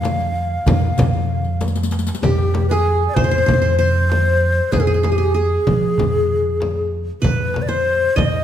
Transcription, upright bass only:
0, 0, Header, 1, 2, 480
1, 0, Start_track
1, 0, Key_signature, -4, "minor"
1, 0, Tempo, 625652
1, 1711, Time_signature, 4, 2, 24, 8
1, 6474, End_track
2, 0, Start_track
2, 0, Title_t, "Upright bass"
2, 0, Program_c, 0, 32
2, 0, Note_on_c, 0, 41, 76
2, 425, Note_off_c, 0, 41, 0
2, 507, Note_on_c, 0, 41, 76
2, 720, Note_off_c, 0, 41, 0
2, 753, Note_on_c, 0, 41, 84
2, 1600, Note_off_c, 0, 41, 0
2, 1706, Note_on_c, 0, 41, 78
2, 2344, Note_off_c, 0, 41, 0
2, 2426, Note_on_c, 0, 41, 76
2, 2640, Note_off_c, 0, 41, 0
2, 2673, Note_on_c, 0, 41, 89
2, 3520, Note_off_c, 0, 41, 0
2, 3629, Note_on_c, 0, 41, 74
2, 4266, Note_off_c, 0, 41, 0
2, 4357, Note_on_c, 0, 53, 79
2, 4566, Note_off_c, 0, 53, 0
2, 4595, Note_on_c, 0, 41, 84
2, 5440, Note_off_c, 0, 41, 0
2, 5546, Note_on_c, 0, 41, 75
2, 6183, Note_off_c, 0, 41, 0
2, 6266, Note_on_c, 0, 41, 78
2, 6474, Note_off_c, 0, 41, 0
2, 6474, End_track
0, 0, End_of_file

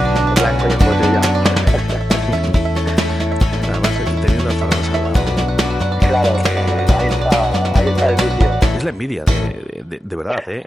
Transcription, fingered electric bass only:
0, 0, Header, 1, 2, 480
1, 0, Start_track
1, 0, Key_signature, 3, "major"
1, 0, Tempo, 434153
1, 1849, Time_signature, 4, 2, 24, 8
1, 11370, End_track
2, 0, Start_track
2, 0, Title_t, "Fingered electric bass"
2, 0, Program_c, 0, 33
2, 0, Note_on_c, 0, 35, 114
2, 846, Note_off_c, 0, 35, 0
2, 892, Note_on_c, 0, 42, 89
2, 1118, Note_off_c, 0, 42, 0
2, 1140, Note_on_c, 0, 42, 96
2, 1816, Note_off_c, 0, 42, 0
2, 1851, Note_on_c, 0, 33, 81
2, 2532, Note_off_c, 0, 33, 0
2, 2570, Note_on_c, 0, 40, 79
2, 2797, Note_off_c, 0, 40, 0
2, 2811, Note_on_c, 0, 40, 79
2, 3727, Note_off_c, 0, 40, 0
2, 3774, Note_on_c, 0, 33, 91
2, 4455, Note_off_c, 0, 33, 0
2, 4495, Note_on_c, 0, 40, 79
2, 4721, Note_off_c, 0, 40, 0
2, 4737, Note_on_c, 0, 40, 89
2, 5651, Note_off_c, 0, 40, 0
2, 5699, Note_on_c, 0, 35, 89
2, 6378, Note_off_c, 0, 35, 0
2, 6418, Note_on_c, 0, 42, 89
2, 6643, Note_off_c, 0, 42, 0
2, 6656, Note_on_c, 0, 42, 94
2, 7571, Note_off_c, 0, 42, 0
2, 7619, Note_on_c, 0, 35, 88
2, 8298, Note_off_c, 0, 35, 0
2, 8332, Note_on_c, 0, 42, 89
2, 8560, Note_off_c, 0, 42, 0
2, 8573, Note_on_c, 0, 42, 90
2, 9028, Note_off_c, 0, 42, 0
2, 9052, Note_on_c, 0, 35, 88
2, 9269, Note_off_c, 0, 35, 0
2, 9297, Note_on_c, 0, 33, 84
2, 9511, Note_off_c, 0, 33, 0
2, 9534, Note_on_c, 0, 33, 90
2, 9668, Note_off_c, 0, 33, 0
2, 10256, Note_on_c, 0, 33, 102
2, 10478, Note_off_c, 0, 33, 0
2, 11370, End_track
0, 0, End_of_file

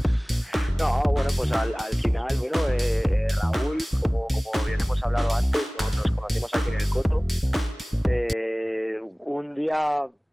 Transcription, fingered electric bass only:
0, 0, Header, 1, 3, 480
1, 0, Start_track
1, 0, Tempo, 500000
1, 45, Time_signature, 4, 2, 24, 8
1, 7996, End_track
2, 0, Start_track
2, 0, Title_t, "Fingered electric bass"
2, 0, Program_c, 0, 33
2, 48, Note_on_c, 0, 34, 92
2, 137, Note_off_c, 0, 34, 0
2, 285, Note_on_c, 0, 34, 88
2, 375, Note_off_c, 0, 34, 0
2, 652, Note_on_c, 0, 29, 88
2, 955, Note_off_c, 0, 29, 0
2, 1008, Note_on_c, 0, 29, 86
2, 1316, Note_off_c, 0, 29, 0
2, 1371, Note_on_c, 0, 38, 89
2, 1454, Note_off_c, 0, 38, 0
2, 1847, Note_on_c, 0, 34, 92
2, 1932, Note_off_c, 0, 34, 0
2, 1969, Note_on_c, 0, 36, 93
2, 2057, Note_off_c, 0, 36, 0
2, 2205, Note_on_c, 0, 36, 87
2, 2295, Note_off_c, 0, 36, 0
2, 2571, Note_on_c, 0, 31, 90
2, 2875, Note_off_c, 0, 31, 0
2, 2928, Note_on_c, 0, 31, 85
2, 3236, Note_off_c, 0, 31, 0
2, 3288, Note_on_c, 0, 40, 95
2, 3372, Note_off_c, 0, 40, 0
2, 3768, Note_on_c, 0, 36, 89
2, 3852, Note_off_c, 0, 36, 0
2, 3889, Note_on_c, 0, 36, 96
2, 3977, Note_off_c, 0, 36, 0
2, 4125, Note_on_c, 0, 36, 91
2, 4215, Note_off_c, 0, 36, 0
2, 4487, Note_on_c, 0, 31, 93
2, 4793, Note_off_c, 0, 31, 0
2, 4845, Note_on_c, 0, 31, 85
2, 5209, Note_off_c, 0, 31, 0
2, 5209, Note_on_c, 0, 36, 93
2, 5293, Note_off_c, 0, 36, 0
2, 5566, Note_on_c, 0, 31, 94
2, 5656, Note_off_c, 0, 31, 0
2, 5689, Note_on_c, 0, 36, 86
2, 5773, Note_off_c, 0, 36, 0
2, 5808, Note_on_c, 0, 33, 93
2, 5897, Note_off_c, 0, 33, 0
2, 6044, Note_on_c, 0, 33, 90
2, 6135, Note_off_c, 0, 33, 0
2, 6410, Note_on_c, 0, 31, 90
2, 6714, Note_off_c, 0, 31, 0
2, 6768, Note_on_c, 0, 28, 86
2, 7076, Note_off_c, 0, 28, 0
2, 7128, Note_on_c, 0, 36, 90
2, 7213, Note_off_c, 0, 36, 0
2, 7610, Note_on_c, 0, 33, 85
2, 7693, Note_off_c, 0, 33, 0
2, 7728, Note_on_c, 0, 33, 93
2, 7817, Note_off_c, 0, 33, 0
2, 7966, Note_on_c, 0, 33, 90
2, 7996, Note_off_c, 0, 33, 0
2, 7996, End_track
3, 0, Start_track
3, 0, Title_t, "Muted fingered electric bass strokes"
3, 1727, Note_on_c, 9, 29, 39
3, 1823, Note_off_c, 9, 29, 0
3, 3643, Note_on_c, 9, 29, 41
3, 3739, Note_off_c, 9, 29, 0
3, 7486, Note_on_c, 9, 29, 39
3, 7582, Note_off_c, 9, 29, 0
3, 7996, End_track
0, 0, End_of_file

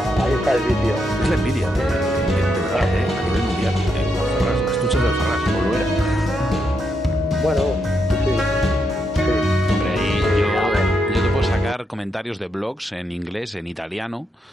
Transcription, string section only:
0, 0, Header, 1, 2, 480
1, 0, Start_track
1, 0, Tempo, 529101
1, 1590, Time_signature, 4, 2, 24, 8
1, 10638, End_track
2, 0, Start_track
2, 0, Title_t, "String section"
2, 0, Program_c, 0, 48
2, 0, Note_on_c, 0, 63, 82
2, 0, Note_on_c, 0, 75, 87
2, 1553, Note_off_c, 0, 63, 0
2, 1555, Note_off_c, 0, 75, 0
2, 1591, Note_on_c, 0, 76, 81
2, 1593, Note_on_c, 0, 64, 74
2, 2532, Note_off_c, 0, 76, 0
2, 2533, Note_off_c, 0, 64, 0
2, 2555, Note_on_c, 0, 78, 92
2, 2557, Note_on_c, 0, 66, 82
2, 3494, Note_off_c, 0, 78, 0
2, 3496, Note_off_c, 0, 66, 0
2, 3509, Note_on_c, 0, 61, 98
2, 3509, Note_on_c, 0, 73, 116
2, 4194, Note_off_c, 0, 61, 0
2, 4194, Note_off_c, 0, 73, 0
2, 4469, Note_on_c, 0, 75, 112
2, 4470, Note_on_c, 0, 63, 106
2, 4922, Note_off_c, 0, 63, 0
2, 4922, Note_off_c, 0, 75, 0
2, 4947, Note_on_c, 0, 73, 90
2, 4950, Note_on_c, 0, 61, 80
2, 5051, Note_off_c, 0, 73, 0
2, 5053, Note_off_c, 0, 61, 0
2, 5075, Note_on_c, 0, 59, 81
2, 5078, Note_on_c, 0, 71, 90
2, 5167, Note_off_c, 0, 59, 0
2, 5169, Note_off_c, 0, 71, 0
2, 5189, Note_on_c, 0, 63, 95
2, 5189, Note_on_c, 0, 75, 106
2, 5292, Note_off_c, 0, 63, 0
2, 5292, Note_off_c, 0, 75, 0
2, 5317, Note_on_c, 0, 75, 85
2, 5318, Note_on_c, 0, 63, 73
2, 5408, Note_off_c, 0, 75, 0
2, 5409, Note_off_c, 0, 63, 0
2, 7356, Note_on_c, 0, 73, 116
2, 7358, Note_on_c, 0, 61, 112
2, 8037, Note_off_c, 0, 73, 0
2, 8038, Note_off_c, 0, 61, 0
2, 8310, Note_on_c, 0, 63, 106
2, 8312, Note_on_c, 0, 75, 127
2, 8761, Note_off_c, 0, 63, 0
2, 8762, Note_off_c, 0, 75, 0
2, 8784, Note_on_c, 0, 73, 99
2, 8785, Note_on_c, 0, 61, 89
2, 8888, Note_off_c, 0, 61, 0
2, 8888, Note_off_c, 0, 73, 0
2, 8909, Note_on_c, 0, 59, 77
2, 8912, Note_on_c, 0, 71, 91
2, 9003, Note_off_c, 0, 59, 0
2, 9004, Note_off_c, 0, 71, 0
2, 9027, Note_on_c, 0, 58, 96
2, 9028, Note_on_c, 0, 70, 100
2, 9130, Note_off_c, 0, 58, 0
2, 9130, Note_off_c, 0, 70, 0
2, 9148, Note_on_c, 0, 73, 92
2, 9149, Note_on_c, 0, 61, 78
2, 9242, Note_off_c, 0, 61, 0
2, 9242, Note_off_c, 0, 73, 0
2, 10638, End_track
0, 0, End_of_file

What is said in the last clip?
ahí está el vicio. Es la envidia, de, de, verdad, ¿eh? a nivel mundial. Eh, Alfarrás, las tuchas de Alfarrás, o lo era. Bueno, sí, sí. Hombre, ahí eh, yo, yo te puedo sacar comentarios de blogs en inglés, en italiano,